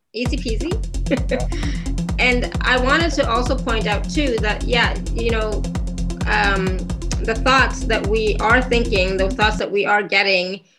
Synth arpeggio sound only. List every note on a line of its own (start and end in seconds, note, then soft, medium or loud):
0.25 0.32 F3 medium
0.38 0.41 F#3 medium
0.48 0.55 F3 medium
0.60 0.67 F4 medium
0.71 0.78 F3 medium
0.83 0.93 F3 medium
0.94 0.98 C#4 medium
1.06 1.13 F3 loud
1.17 1.24 F3 medium
1.29 1.33 F#3 medium
1.40 1.47 F3 medium
1.52 1.58 F4 medium
1.63 1.70 F3 medium
1.75 1.84 F3 medium
1.86 1.90 C#4 medium
1.98 2.04 F3 loud
2.09 2.16 F3 medium
2.21 2.25 F#3 medium
2.32 2.39 F3 medium
2.44 2.50 F4 medium
2.54 2.61 F3 medium
2.67 2.76 F3 medium
2.77 2.82 C#4 medium
2.90 2.96 F3 loud
3.00 3.07 F3 medium
3.12 3.16 F#3 medium
3.23 3.30 F3 medium
3.35 3.42 F4 medium
3.46 3.53 F3 medium
3.58 3.68 F3 medium
3.69 3.73 C#4 medium
3.81 3.87 F3 loud
3.92 3.99 F3 medium
4.04 4.08 F#3 medium
4.15 4.22 F3 medium
4.27 4.33 F4 medium
4.38 4.45 F3 medium
4.50 4.59 F3 medium
4.61 4.65 C#4 medium
4.73 4.79 F3 loud
4.83 4.90 F3 medium
4.96 4.99 F#3 medium
5.06 5.13 F3 medium
5.18 5.25 F4 medium
5.29 5.36 F3 medium
5.41 5.51 F3 medium
5.52 5.56 C#4 medium
5.64 5.71 F3 loud
5.75 5.82 F3 medium
5.87 5.91 F#3 medium
5.98 6.05 F3 medium
6.10 6.16 F4 medium
6.21 6.28 F3 medium
6.33 6.42 F3 medium
6.44 6.48 C#4 medium
6.56 6.62 F3 loud
6.67 6.74 F3 medium
6.79 6.83 F#3 medium
6.90 6.97 F3 medium
7.02 7.08 F4 medium
7.12 7.19 F3 medium
7.25 7.34 F3 medium
7.35 7.40 C#4 medium
7.47 7.54 F3 loud
7.58 7.65 F3 medium
7.70 7.74 F#3 medium
7.81 7.88 F3 medium
7.93 8.00 F4 medium
8.04 8.11 F3 medium
8.16 8.26 F3 medium
8.27 8.31 C#4 medium
8.39 8.45 C4 medium
8.50 8.57 F3 medium
8.62 8.66 F#3 medium
8.73 8.80 F3 medium
8.85 8.91 F4 medium
8.96 9.03 F3 medium
9.08 9.17 F3 medium
9.19 9.23 C#4 medium
9.31 9.37 C4 medium
9.42 9.49 F3 medium
9.54 9.57 F#3 medium